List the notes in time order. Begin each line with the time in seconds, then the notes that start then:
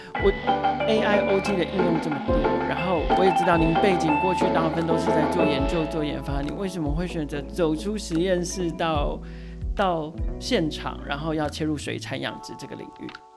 0.14 G1 B4, bombo low, bombo rim, high timbale, long guiro
0.47 D4 G4 B4 G5, bombo rim, high conga, high timbale, short guiro
0.63 G5, bombo rim, high timbale, short guiro
0.80 G1 D5, bombo rim, high timbale, long guiro
0.96 D4 G4 B4, high conga
1.13 B1 D4 G4 B4 D5, bombo low, bombo rim, high conga, high timbale, short guiro
1.29 bombo rim, high timbale, short guiro
1.45 F1 C5, bombo low, bombo rim, high timbale, long guiro
1.78 C4 F4 A4, bombo rim, high conga, high timbale, short guiro
1.95 bombo rim, high timbale, short guiro
2.11 F1, bombo rim, high timbale, long guiro
2.28 C4 F4 C5, high conga
2.44 A1 C4 F4 A4, bombo low, bombo rim, high conga, high timbale, low timbale, short guiro
2.60 bombo rim, high timbale, short guiro
2.76 A1 C5, bombo low, bombo rim, high timbale, long guiro
3.09 C4 E4 A4 G5, bombo rim, high conga, high timbale, short guiro
3.26 G5, bombo rim, high timbale, short guiro
3.31 A5
3.36 G5
3.42 A1 A5, bombo rim, high timbale, long guiro
3.59 C4 E4 A4
3.75 C2 C4 E4 G4 G5, bombo low, bombo rim, high conga, high timbale, low timbale, short guiro
3.92 bombo rim, high timbale, short guiro
4.08 A1 A5, bombo low, bombo rim, high timbale, long guiro
4.41 C4 E4 A4, bombo rim, high conga, high timbale, short guiro
4.57 bombo rim, low timbale, short guiro
4.73 A1, bombo rim, long guiro
4.90 C4 E4 A4, high conga
5.06 C2 C4 E4 A4, bombo low, bombo rim, high conga, low timbale, short guiro
5.23 bombo rim, low timbale, short guiro
5.37 A1 C#4 E4 E5, bombo low, low conga, low timbale, long guiro
5.41 A4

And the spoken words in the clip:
我 A I O T 的应用这么多，然后我也知道您背景过去大部分都是在做研究、做研发，你为什么会选择走出实验室到 到现场，然后要切入水产养殖这个领域？